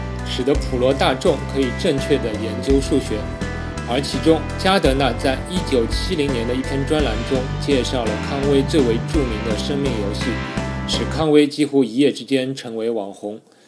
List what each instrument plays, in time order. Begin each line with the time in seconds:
Already playing: fingered electric bass B1, clean electric guitar G2 B3 D4 G4, string section D4 G4 B4 D5, felt piano D5
0.19 clean electric guitar B3, ride
0.54 fingered electric bass C2, clean electric guitar C3, string section D4 C5 E5, felt piano C5, kick, snare, ride
0.90 clean electric guitar G3, felt piano E5, ride
1.26 fingered electric bass C2, clean electric guitar D4, felt piano C5, snare, ride
1.62 clean electric guitar E4, ride
1.98 fingered electric bass C2, clean electric guitar D4, felt piano E5, snare, ride
2.33 fingered electric bass F#2, felt piano C5, ride
2.70 fingered electric bass E1, clean electric guitar E2, string section E4 B4, felt piano E5, kick, snare, crash
3.04 fingered electric bass E1, clean electric guitar G3, ride
3.41 fingered electric bass E1, clean electric guitar B3, felt piano B4, snare, ride
3.76 fingered electric bass D2, clean electric guitar E4, felt piano E5, ride
4.12 fingered electric bass E1, clean electric guitar B3, felt piano D5, snare, ride
4.49 clean electric guitar G3, ride
4.85 fingered electric bass F#1, clean electric guitar F#3, string section F#3 A4 D5, felt piano C5, kick, snare, ride
5.20 clean electric guitar A3, felt piano D5, ride
5.56 fingered electric bass F#1, clean electric guitar D4, felt piano B4, snare, ride
5.92 clean electric guitar E4, kick, ride
6.27 fingered electric bass F#1, clean electric guitar D4, felt piano C5, snare, ride
6.63 fingered electric bass F#1, clean electric guitar A3, felt piano B4, ride
6.99 fingered electric bass G1, distorted electric guitar G2 D3 G3, clean electric guitar G2, string section G3 D4 B4, felt piano D5, kick, snare, crash
7.34 fingered electric bass G1, distorted electric guitar G2 D3, clean electric guitar B3, snare, ride
7.70 fingered electric bass G1, clean electric guitar D4, felt piano B4, snare, ride
8.06 fingered electric bass E2, distorted electric guitar G2 D3 G3, clean electric guitar G4, felt piano E5, snare, ride
8.42 fingered electric bass B1, distorted electric guitar G2 D3, clean electric guitar D4, felt piano D5, snare, ride
8.78 distorted electric guitar G2 D3, clean electric guitar B3, snare, ride
9.14 fingered electric bass C2, clean electric guitar C3, distorted electric guitar C3 G3 C4, string section E4 C5, felt piano C5, kick, snare, ride
9.50 distorted electric guitar C3 G3, clean electric guitar G3, felt piano E5, snare, ride
9.85 fingered electric bass C2, clean electric guitar D4, felt piano C5, snare, ride
10.21 distorted electric guitar C3 G3 C4, clean electric guitar E4, snare, ride
10.56 fingered electric bass C2, distorted electric guitar C3 G3, clean electric guitar D4, felt piano E5, snare, ride
10.92 fingered electric bass C2, distorted electric guitar C3 G3, clean electric guitar G3, felt piano C5, snare, ride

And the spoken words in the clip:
使得普罗大众可以正确的研究数学。而其中，加德纳在一九七零年的一篇专栏中介绍了康威最为著名的生命游戏，使康威几乎一夜之间成为网红。